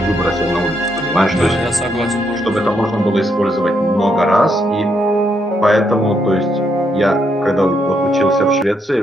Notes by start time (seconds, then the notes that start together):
Already playing: F1 F2 G#3 C4 F4 G#4 F5 G#6
0.16 G#3 C4 F4 G#4
0.74 G#3 C4 F4 G#4
1.32 F1 F2 C4 F4 G#4
1.89 A#3 F4 G#4
2.45 G#3 F4 G#4
2.99 G#3 C4 C6
3.98 A#3 A#5
4.48 G#3 G#5
5.49 F#3 F#5
6.00 C#3 F3 F5
7.06 G#3 G#5
7.60 C#4 C#6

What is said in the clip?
выбросил на улицу, понимаешь? Да, есть, я согласен полностью. Чтобы это можно было использовать много раз, и поэтому, то есть я, когда вот учился в Швеции,